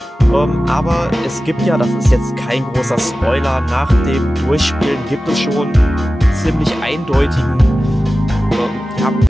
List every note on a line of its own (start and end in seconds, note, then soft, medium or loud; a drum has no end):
0.00 3.40 G#4 medium
0.00 3.40 F5 medium
0.00 3.40 A#5 medium
0.00 7.55 C#6 medium
0.19 0.84 A#1 medium
0.19 1.53 C#3 medium
0.19 1.53 G#3 medium
0.19 1.54 A#3 medium
0.19 1.54 C4 medium
0.19 1.55 F4 loud
0.19 kick loud
0.19 closed hi-hat medium
0.67 closed hi-hat medium
0.90 1.09 A#1 medium
0.90 closed hi-hat medium
1.12 snare loud
1.12 closed hi-hat medium
1.57 3.40 C#3 medium
1.57 3.41 G#3 medium
1.57 3.41 A#3 medium
1.57 3.42 C4 medium
1.57 3.42 F4 loud
1.57 closed hi-hat medium
1.83 closed hi-hat medium
2.05 kick loud
2.05 closed hi-hat medium
2.51 closed hi-hat medium
2.74 2.94 A#2 loud
2.74 closed hi-hat medium
2.98 snare loud
2.98 closed hi-hat medium
3.21 3.84 D#2 loud
3.44 7.56 F4 medium
3.44 7.56 D#5 medium
3.44 7.56 G5 medium
3.44 closed hi-hat medium
3.68 closed hi-hat medium
3.89 4.54 D#2 medium
3.89 5.22 D#3 medium
3.89 5.23 G3 medium
3.89 5.23 A#3 medium
3.89 5.24 C#4 medium
3.89 5.24 F4 loud
3.89 kick loud
3.89 closed hi-hat medium
4.13 closed hi-hat medium
4.36 closed hi-hat medium
4.60 4.79 D#2 medium
4.60 closed hi-hat medium
4.81 snare loud
4.81 closed hi-hat medium
5.06 closed hi-hat medium
5.28 7.53 D#3 medium
5.28 7.54 G3 medium
5.28 7.54 A#3 medium
5.28 7.54 C#4 medium
5.28 7.55 F4 medium
5.28 snare soft
5.28 closed hi-hat medium
5.51 closed hi-hat medium
5.74 6.13 D#2 medium
5.74 kick loud
5.74 closed hi-hat loud
5.97 closed hi-hat soft
6.20 6.47 G2 loud
6.20 kick medium
6.20 closed hi-hat loud
6.44 6.64 A#1 medium
6.44 closed hi-hat medium
6.66 snare loud
6.66 closed hi-hat medium
6.91 closed hi-hat soft
7.13 7.52 D#2 loud
7.13 kick medium
7.13 closed hi-hat medium
7.13 high tom medium
7.36 closed hi-hat medium
7.36 mid tom medium
7.59 8.23 G#1 medium
7.59 8.92 D#3 medium
7.59 8.92 G#3 medium
7.59 9.27 G#3 medium
7.59 8.93 A#3 medium
7.59 8.93 C4 medium
7.59 8.94 G4 loud
7.59 9.27 G5 medium
7.59 9.27 A#5 medium
7.59 9.27 C6 medium
7.59 kick loud
7.59 closed hi-hat medium
8.05 closed hi-hat medium
8.28 8.48 G#1 medium
8.28 closed hi-hat medium
8.51 snare loud
8.51 closed hi-hat loud
8.97 9.27 D#3 medium
8.97 9.27 G#3 medium
8.97 9.27 A#3 medium
8.97 9.27 C4 medium
8.97 9.27 G4 loud
8.97 closed hi-hat medium
9.21 kick loud
9.21 closed hi-hat medium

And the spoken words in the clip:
Ähm, aber es gibt ja, das ist jetzt kein großer Spoiler, nach dem Durchspielen gibt es schon einen ziemlich eindeutigen ähm, ja,